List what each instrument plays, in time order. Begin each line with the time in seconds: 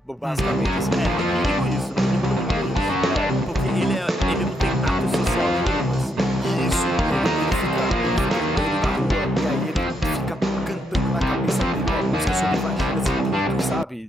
0.38 picked electric bass C2, distorted electric guitar C3 G3, kick, open hi-hat
0.51 picked electric bass C2, distorted electric guitar C3 G3
0.65 picked electric bass F#2, distorted electric guitar F#3 C#4, kick, open hi-hat
0.78 picked electric bass C2, distorted electric guitar C3 G3
0.91 picked electric bass C2, distorted electric guitar C3 G3, snare, open hi-hat
1.05 picked electric bass A#1, distorted electric guitar A#2 F3, kick
1.18 picked electric bass F2, distorted electric guitar F3 C4 F4, open hi-hat
1.44 picked electric bass G2, distorted electric guitar G3 D4, kick, open hi-hat
1.57 picked electric bass C2, distorted electric guitar C3 G3
1.71 open hi-hat
1.97 picked electric bass C2, distorted electric guitar C3 G3, snare, open hi-hat
2.24 picked electric bass C2, distorted electric guitar C3 G3, open hi-hat
2.37 picked electric bass C2, distorted electric guitar C3 G3
2.49 picked electric bass D#2, distorted electric guitar D#3 A#3, kick, open hi-hat
2.62 picked electric bass C2, distorted electric guitar C3 G3
2.75 picked electric bass G2, distorted electric guitar G3 D4, kick, open hi-hat
2.89 picked electric bass F#2, distorted electric guitar F#3 C#4 F#4
3.03 snare, open hi-hat
3.16 picked electric bass G2, distorted electric guitar G3 D4, kick
3.29 picked electric bass C2, distorted electric guitar C3 G3, open hi-hat
3.43 muted distorted electric guitar stroke, muted picked electric bass stroke
3.55 picked electric bass C2, distorted electric guitar C3 G3, kick, open hi-hat
3.68 picked electric bass C2, distorted electric guitar C3 G3
3.82 picked electric bass C2, distorted electric guitar C3 G3, open hi-hat
3.94 muted distorted electric guitar stroke, muted picked electric bass stroke
4.09 snare, open hi-hat
4.20 picked electric bass F#2, distorted electric guitar F#3 C#4, kick
4.33 picked electric bass C2, distorted electric guitar C3 G3, open hi-hat
4.47 muted distorted electric guitar stroke, muted picked electric bass stroke
4.60 picked electric bass C2, distorted electric guitar C3 G3, kick, open hi-hat
4.73 picked electric bass C2, distorted electric guitar C3 G3
4.86 picked electric bass F#2, distorted electric guitar F#3 C#4, kick, open hi-hat
4.99 picked electric bass C2, distorted electric guitar C3 G3
5.12 picked electric bass C2, distorted electric guitar C3 G3, snare, open hi-hat
5.26 picked electric bass A#1, distorted electric guitar A#2 F3, kick
5.38 picked electric bass F2, distorted electric guitar F3 C4 F4, open hi-hat
5.65 picked electric bass G2, distorted electric guitar G3 D4, kick, open hi-hat
5.79 picked electric bass C2, distorted electric guitar C3 G3
5.93 open hi-hat
6.18 picked electric bass C2, distorted electric guitar C3 G3, snare, open hi-hat
6.45 picked electric bass C2, distorted electric guitar C3 G3, open hi-hat
6.58 picked electric bass C2, distorted electric guitar C3 G3
6.71 picked electric bass F2, distorted electric guitar F3 C4 F4, kick, open hi-hat
6.98 picked electric bass D#2, distorted electric guitar D#3 A#3, kick, open hi-hat
7.11 picked electric bass C2, distorted electric guitar C3 G3
7.24 picked electric bass D#2, distorted electric guitar D#3 A#3 D#4, snare, open hi-hat
7.51 picked electric bass C2, distorted electric guitar C3 G3 C4, kick, open hi-hat
7.78 open hi-hat
7.91 picked electric bass A#1, distorted electric guitar A#2 F3 A#3, kick
8.05 open hi-hat
8.17 picked electric bass C2, distorted electric guitar C3 G3, kick
8.30 picked electric bass D#2, distorted electric guitar D#3 A#3 D#4, snare, open hi-hat
8.56 picked electric bass G2, distorted electric guitar G3 D4 G4, kick, open hi-hat
8.83 picked electric bass C2, distorted electric guitar C3 G3, kick, open hi-hat
8.97 picked electric bass C2, distorted electric guitar C3 G3
9.10 picked electric bass G2, distorted electric guitar G3 D4, kick
9.23 picked electric bass C2, distorted electric guitar C3 G3
9.36 picked electric bass C2, distorted electric guitar C3 G3, snare, open hi-hat
9.50 picked electric bass C2, distorted electric guitar C3 G3
9.62 muted distorted electric guitar stroke, muted picked electric bass stroke
9.75 picked electric bass F2, distorted electric guitar F3 C4, kick
9.89 muted picked electric bass stroke, muted distorted electric guitar stroke, open hi-hat
10.02 picked electric bass D#2, distorted electric guitar D#3 A#3, kick
10.15 picked electric bass C2, distorted electric guitar C3 G3
10.29 muted distorted electric guitar stroke, muted picked electric bass stroke
10.42 picked electric bass C2, distorted electric guitar C3 G3, snare, open hi-hat
10.95 picked electric bass C2, distorted electric guitar C3 G3, kick, open hi-hat
11.21 picked electric bass C2, distorted electric guitar C3 G3, kick
11.35 picked electric bass C2, distorted electric guitar C3 G3
11.48 picked electric bass C2, distorted electric guitar C3 G3, snare, open hi-hat
11.60 picked electric bass F2, distorted electric guitar F3 C4, kick
11.73 picked electric bass C2, distorted electric guitar C3 G3
11.87 picked electric bass C2, distorted electric guitar C3 G3, kick
12.00 picked electric bass C2, distorted electric guitar C3 G3, open hi-hat
12.13 picked electric bass D#2, distorted electric guitar D#3 A#3
12.27 picked electric bass F#2, distorted electric guitar F#3 C#4 F#4, kick
12.52 picked electric bass C2, distorted electric guitar C3 G3, snare, open hi-hat
12.79 picked electric bass C2, distorted electric guitar C3 G3, kick
12.93 picked electric bass C2, distorted electric guitar C3 G3
13.05 picked electric bass C2, distorted electric guitar C3 G3, kick, open hi-hat
13.19 picked electric bass C2, distorted electric guitar C3 G3
13.33 picked electric bass G2, distorted electric guitar G3 D4
13.46 picked electric bass C2, distorted electric guitar C3 G3
13.59 picked electric bass C2, distorted electric guitar C3 G3, snare, open hi-hat
13.72 picked electric bass C2, distorted electric guitar C3 G3